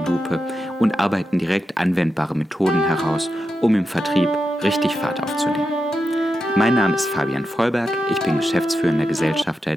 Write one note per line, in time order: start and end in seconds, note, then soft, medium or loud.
0.00 2.20 D4 medium
0.00 1.84 E4 medium
0.00 0.85 G4 medium
0.06 3.06 C4 medium
0.06 1.36 C4 medium
2.65 2.91 G4 loud
2.65 5.01 G4 medium
2.91 2.99 G4 medium
2.98 3.63 E4 medium
2.98 3.48 E4 medium
3.49 5.92 E4 medium
3.97 4.58 D4 medium
3.97 4.61 D4 medium
4.61 5.27 D4 medium
4.61 4.93 D4 medium
4.94 5.29 C4 medium
4.94 7.95 C4 medium
5.27 8.07 D4 medium
5.27 5.95 D4 loud
5.92 8.20 E4 medium
5.92 6.42 E4 loud
6.34 8.53 A4 medium
6.41 7.87 G4 medium
6.41 7.52 G4 loud
7.87 8.22 G4 medium
7.87 9.42 G4 medium
8.20 9.19 E4 medium
8.20 9.42 E4 medium
9.17 9.42 D4 loud
9.17 9.42 D4 medium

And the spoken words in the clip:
Lupe und arbeiten direkt anwendbare Methoden heraus, um im Vertrieb richtig Fahrt aufzunehmen. Mein Name ist Fabian Vollberg, ich bin geschäftsführender Gesellschafter